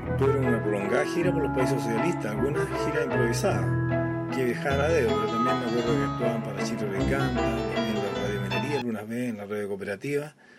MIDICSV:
0, 0, Header, 1, 9, 480
1, 0, Start_track
1, 0, Key_signature, 4, "major"
1, 0, Tempo, 385356
1, 81, Time_signature, 3, 2, 24, 8
1, 10981, End_track
2, 0, Start_track
2, 0, Title_t, "Violin section"
2, 0, Program_c, 0, 48
2, 563, Note_on_c, 0, 80, 47
2, 920, Note_off_c, 0, 80, 0
2, 1042, Note_on_c, 0, 80, 47
2, 1401, Note_off_c, 0, 80, 0
2, 1996, Note_on_c, 0, 81, 46
2, 2349, Note_off_c, 0, 81, 0
2, 2473, Note_on_c, 0, 81, 56
2, 2824, Note_off_c, 0, 81, 0
2, 3417, Note_on_c, 0, 82, 50
2, 3773, Note_off_c, 0, 82, 0
2, 3890, Note_on_c, 0, 81, 53
2, 4254, Note_off_c, 0, 81, 0
2, 4883, Note_on_c, 0, 80, 43
2, 5250, Note_off_c, 0, 80, 0
2, 5374, Note_on_c, 0, 80, 42
2, 5741, Note_off_c, 0, 80, 0
2, 6338, Note_on_c, 0, 80, 46
2, 6698, Note_off_c, 0, 80, 0
2, 6824, Note_on_c, 0, 80, 48
2, 7178, Note_off_c, 0, 80, 0
2, 7761, Note_on_c, 0, 76, 57
2, 8117, Note_off_c, 0, 76, 0
2, 8232, Note_on_c, 0, 76, 61
2, 8589, Note_off_c, 0, 76, 0
2, 9184, Note_on_c, 0, 76, 54
2, 9544, Note_off_c, 0, 76, 0
2, 9655, Note_on_c, 0, 76, 60
2, 10019, Note_off_c, 0, 76, 0
2, 10611, Note_on_c, 0, 81, 60
2, 10711, Note_off_c, 0, 81, 0
2, 10859, Note_on_c, 0, 80, 44
2, 10981, Note_off_c, 0, 80, 0
2, 10981, End_track
3, 0, Start_track
3, 0, Title_t, "Violin section"
3, 0, Program_c, 1, 48
3, 553, Note_on_c, 1, 76, 40
3, 915, Note_off_c, 1, 76, 0
3, 1041, Note_on_c, 1, 76, 44
3, 1401, Note_off_c, 1, 76, 0
3, 1994, Note_on_c, 1, 76, 46
3, 2348, Note_off_c, 1, 76, 0
3, 2461, Note_on_c, 1, 76, 57
3, 2818, Note_off_c, 1, 76, 0
3, 3417, Note_on_c, 1, 76, 53
3, 3773, Note_off_c, 1, 76, 0
3, 3891, Note_on_c, 1, 75, 47
3, 4254, Note_off_c, 1, 75, 0
3, 4881, Note_on_c, 1, 76, 42
3, 5248, Note_off_c, 1, 76, 0
3, 5385, Note_on_c, 1, 76, 41
3, 5747, Note_off_c, 1, 76, 0
3, 6343, Note_on_c, 1, 64, 44
3, 6701, Note_off_c, 1, 64, 0
3, 6832, Note_on_c, 1, 64, 47
3, 7182, Note_off_c, 1, 64, 0
3, 7774, Note_on_c, 1, 64, 48
3, 8124, Note_off_c, 1, 64, 0
3, 8237, Note_on_c, 1, 64, 51
3, 8592, Note_off_c, 1, 64, 0
3, 9191, Note_on_c, 1, 64, 57
3, 9548, Note_off_c, 1, 64, 0
3, 9676, Note_on_c, 1, 64, 53
3, 10030, Note_off_c, 1, 64, 0
3, 10635, Note_on_c, 1, 64, 44
3, 10981, Note_off_c, 1, 64, 0
3, 10981, End_track
4, 0, Start_track
4, 0, Title_t, "Harpsichord"
4, 0, Program_c, 2, 6
4, 5860, Note_on_c, 2, 71, 67
4, 6086, Note_off_c, 2, 71, 0
4, 6097, Note_on_c, 2, 69, 54
4, 6324, Note_off_c, 2, 69, 0
4, 6332, Note_on_c, 2, 68, 65
4, 6561, Note_off_c, 2, 68, 0
4, 6575, Note_on_c, 2, 64, 57
4, 6802, Note_off_c, 2, 64, 0
4, 6827, Note_on_c, 2, 66, 54
4, 7047, Note_off_c, 2, 66, 0
4, 7064, Note_on_c, 2, 64, 53
4, 7174, Note_off_c, 2, 64, 0
4, 7194, Note_on_c, 2, 63, 52
4, 7298, Note_off_c, 2, 63, 0
4, 7308, Note_on_c, 2, 61, 61
4, 8435, Note_off_c, 2, 61, 0
4, 8718, Note_on_c, 2, 64, 72
4, 8938, Note_off_c, 2, 64, 0
4, 8961, Note_on_c, 2, 66, 68
4, 9179, Note_off_c, 2, 66, 0
4, 9189, Note_on_c, 2, 67, 79
4, 9413, Note_off_c, 2, 67, 0
4, 9434, Note_on_c, 2, 69, 72
4, 9656, Note_off_c, 2, 69, 0
4, 9666, Note_on_c, 2, 70, 77
4, 9891, Note_off_c, 2, 70, 0
4, 9913, Note_on_c, 2, 67, 50
4, 10023, Note_off_c, 2, 67, 0
4, 10046, Note_on_c, 2, 69, 49
4, 10151, Note_off_c, 2, 69, 0
4, 10155, Note_on_c, 2, 71, 68
4, 10981, Note_off_c, 2, 71, 0
4, 10981, End_track
5, 0, Start_track
5, 0, Title_t, "Clarinet"
5, 0, Program_c, 3, 71
5, 81, Note_on_c, 3, 71, 55
5, 189, Note_off_c, 3, 71, 0
5, 330, Note_on_c, 3, 69, 60
5, 436, Note_off_c, 3, 69, 0
5, 567, Note_on_c, 3, 68, 60
5, 674, Note_off_c, 3, 68, 0
5, 808, Note_on_c, 3, 64, 54
5, 915, Note_off_c, 3, 64, 0
5, 1057, Note_on_c, 3, 66, 60
5, 1301, Note_on_c, 3, 64, 54
5, 1320, Note_off_c, 3, 66, 0
5, 1439, Note_on_c, 3, 63, 53
5, 1457, Note_off_c, 3, 64, 0
5, 1541, Note_off_c, 3, 63, 0
5, 1550, Note_on_c, 3, 61, 55
5, 2697, Note_off_c, 3, 61, 0
5, 2946, Note_on_c, 3, 64, 64
5, 3053, Note_off_c, 3, 64, 0
5, 3184, Note_on_c, 3, 67, 70
5, 3290, Note_off_c, 3, 67, 0
5, 3428, Note_on_c, 3, 69, 62
5, 3652, Note_off_c, 3, 69, 0
5, 3659, Note_on_c, 3, 70, 68
5, 3766, Note_off_c, 3, 70, 0
5, 3896, Note_on_c, 3, 68, 63
5, 4059, Note_off_c, 3, 68, 0
5, 4269, Note_on_c, 3, 66, 50
5, 4383, Note_on_c, 3, 64, 51
5, 4402, Note_off_c, 3, 66, 0
5, 5621, Note_off_c, 3, 64, 0
5, 10981, End_track
6, 0, Start_track
6, 0, Title_t, "Harp"
6, 0, Program_c, 4, 46
6, 82, Note_on_c, 4, 52, 42
6, 319, Note_on_c, 4, 68, 29
6, 562, Note_on_c, 4, 59, 33
6, 784, Note_off_c, 4, 68, 0
6, 799, Note_on_c, 4, 68, 36
6, 1040, Note_on_c, 4, 66, 28
6, 1270, Note_off_c, 4, 68, 0
6, 1285, Note_on_c, 4, 68, 37
6, 1451, Note_off_c, 4, 66, 0
6, 1520, Note_on_c, 4, 49, 45
6, 1544, Note_off_c, 4, 52, 0
6, 1544, Note_off_c, 4, 59, 0
6, 1544, Note_off_c, 4, 68, 0
6, 1762, Note_on_c, 4, 64, 34
6, 1995, Note_on_c, 4, 61, 37
6, 2220, Note_off_c, 4, 64, 0
6, 2235, Note_on_c, 4, 64, 43
6, 2468, Note_on_c, 4, 63, 35
6, 2689, Note_off_c, 4, 64, 0
6, 2704, Note_on_c, 4, 64, 38
6, 2871, Note_off_c, 4, 63, 0
6, 2943, Note_on_c, 4, 48, 51
6, 2961, Note_off_c, 4, 49, 0
6, 2961, Note_off_c, 4, 61, 0
6, 3168, Note_off_c, 4, 64, 0
6, 3183, Note_on_c, 4, 64, 41
6, 3416, Note_on_c, 4, 60, 39
6, 3639, Note_off_c, 4, 64, 0
6, 3654, Note_on_c, 4, 64, 41
6, 3897, Note_on_c, 4, 47, 44
6, 3914, Note_off_c, 4, 60, 0
6, 3914, Note_off_c, 4, 64, 0
6, 3915, Note_off_c, 4, 48, 0
6, 4140, Note_on_c, 4, 63, 31
6, 4145, Note_on_c, 4, 69, 35
6, 4386, Note_on_c, 4, 52, 43
6, 4404, Note_off_c, 4, 47, 0
6, 4405, Note_off_c, 4, 63, 0
6, 4407, Note_off_c, 4, 69, 0
6, 4633, Note_on_c, 4, 68, 30
6, 4886, Note_on_c, 4, 59, 33
6, 5111, Note_off_c, 4, 68, 0
6, 5126, Note_on_c, 4, 68, 32
6, 5373, Note_on_c, 4, 66, 27
6, 5601, Note_off_c, 4, 68, 0
6, 5616, Note_on_c, 4, 68, 30
6, 5621, Note_off_c, 4, 52, 0
6, 5636, Note_on_c, 4, 52, 39
6, 5679, Note_off_c, 4, 59, 0
6, 5694, Note_on_c, 4, 59, 30
6, 5751, Note_on_c, 4, 64, 31
6, 5792, Note_off_c, 4, 66, 0
6, 5793, Note_off_c, 4, 68, 0
6, 5808, Note_on_c, 4, 68, 31
6, 7069, Note_on_c, 4, 49, 39
6, 7128, Note_on_c, 4, 57, 36
6, 7166, Note_off_c, 4, 64, 0
6, 7181, Note_on_c, 4, 64, 35
6, 7204, Note_off_c, 4, 52, 0
6, 7232, Note_off_c, 4, 59, 0
6, 7239, Note_on_c, 4, 69, 32
6, 7290, Note_off_c, 4, 68, 0
6, 8488, Note_on_c, 4, 48, 46
6, 8543, Note_on_c, 4, 58, 42
6, 8585, Note_off_c, 4, 64, 0
6, 8600, Note_on_c, 4, 64, 41
6, 8621, Note_off_c, 4, 49, 0
6, 8651, Note_off_c, 4, 57, 0
6, 8657, Note_on_c, 4, 72, 42
6, 8706, Note_off_c, 4, 69, 0
6, 9927, Note_on_c, 4, 47, 40
6, 9979, Note_on_c, 4, 59, 31
6, 10020, Note_off_c, 4, 64, 0
6, 10035, Note_on_c, 4, 64, 33
6, 10055, Note_off_c, 4, 48, 0
6, 10083, Note_off_c, 4, 58, 0
6, 10091, Note_on_c, 4, 68, 35
6, 10139, Note_off_c, 4, 72, 0
6, 10886, Note_off_c, 4, 47, 0
6, 10901, Note_on_c, 4, 47, 33
6, 10939, Note_off_c, 4, 59, 0
6, 10981, Note_off_c, 4, 47, 0
6, 10981, Note_off_c, 4, 64, 0
6, 10981, Note_off_c, 4, 68, 0
6, 10981, End_track
7, 0, Start_track
7, 0, Title_t, "Viola section"
7, 0, Program_c, 5, 48
7, 563, Note_on_c, 5, 64, 45
7, 920, Note_off_c, 5, 64, 0
7, 1039, Note_on_c, 5, 64, 43
7, 1399, Note_off_c, 5, 64, 0
7, 1999, Note_on_c, 5, 64, 53
7, 2351, Note_off_c, 5, 64, 0
7, 2464, Note_on_c, 5, 64, 51
7, 2819, Note_off_c, 5, 64, 0
7, 3413, Note_on_c, 5, 64, 55
7, 3770, Note_off_c, 5, 64, 0
7, 3889, Note_on_c, 5, 59, 49
7, 4253, Note_off_c, 5, 59, 0
7, 4884, Note_on_c, 5, 59, 42
7, 5250, Note_off_c, 5, 59, 0
7, 5368, Note_on_c, 5, 59, 40
7, 5738, Note_off_c, 5, 59, 0
7, 6334, Note_on_c, 5, 59, 48
7, 6696, Note_off_c, 5, 59, 0
7, 6819, Note_on_c, 5, 59, 47
7, 7175, Note_off_c, 5, 59, 0
7, 7764, Note_on_c, 5, 57, 56
7, 8119, Note_off_c, 5, 57, 0
7, 8242, Note_on_c, 5, 57, 59
7, 8595, Note_off_c, 5, 57, 0
7, 9189, Note_on_c, 5, 58, 64
7, 9546, Note_off_c, 5, 58, 0
7, 9667, Note_on_c, 5, 58, 54
7, 10025, Note_off_c, 5, 58, 0
7, 10633, Note_on_c, 5, 56, 44
7, 10981, Note_off_c, 5, 56, 0
7, 10981, End_track
8, 0, Start_track
8, 0, Title_t, "Cello section"
8, 0, Program_c, 6, 48
8, 81, Note_on_c, 6, 40, 52
8, 460, Note_off_c, 6, 40, 0
8, 1521, Note_on_c, 6, 49, 52
8, 1899, Note_off_c, 6, 49, 0
8, 2937, Note_on_c, 6, 48, 59
8, 3315, Note_off_c, 6, 48, 0
8, 3891, Note_on_c, 6, 47, 56
8, 4277, Note_off_c, 6, 47, 0
8, 4381, Note_on_c, 6, 40, 45
8, 4776, Note_off_c, 6, 40, 0
8, 5859, Note_on_c, 6, 40, 50
8, 6241, Note_off_c, 6, 40, 0
8, 7300, Note_on_c, 6, 49, 55
8, 7674, Note_off_c, 6, 49, 0
8, 8713, Note_on_c, 6, 48, 71
8, 9090, Note_off_c, 6, 48, 0
8, 10152, Note_on_c, 6, 47, 56
8, 10536, Note_off_c, 6, 47, 0
8, 10981, End_track
9, 0, Start_track
9, 0, Title_t, "Double bass section"
9, 0, Program_c, 7, 48
9, 75, Note_on_c, 7, 28, 52
9, 458, Note_off_c, 7, 28, 0
9, 1518, Note_on_c, 7, 37, 57
9, 1897, Note_off_c, 7, 37, 0
9, 2942, Note_on_c, 7, 36, 58
9, 3318, Note_off_c, 7, 36, 0
9, 3901, Note_on_c, 7, 35, 52
9, 4283, Note_off_c, 7, 35, 0
9, 4380, Note_on_c, 7, 28, 52
9, 4775, Note_off_c, 7, 28, 0
9, 5867, Note_on_c, 7, 28, 48
9, 6245, Note_off_c, 7, 28, 0
9, 7298, Note_on_c, 7, 37, 58
9, 7674, Note_off_c, 7, 37, 0
9, 8713, Note_on_c, 7, 36, 77
9, 9090, Note_off_c, 7, 36, 0
9, 10140, Note_on_c, 7, 35, 54
9, 10529, Note_off_c, 7, 35, 0
9, 10981, End_track
0, 0, End_of_file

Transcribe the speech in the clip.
Tuvieron una prolongada gira por los países socialistas, algunas giras improvisadas, que viajaban a dedo, pero también me acuerdo que actuaban para Chile Recanta, los vi en la radio minería algunas veces, en la radio cooperativa,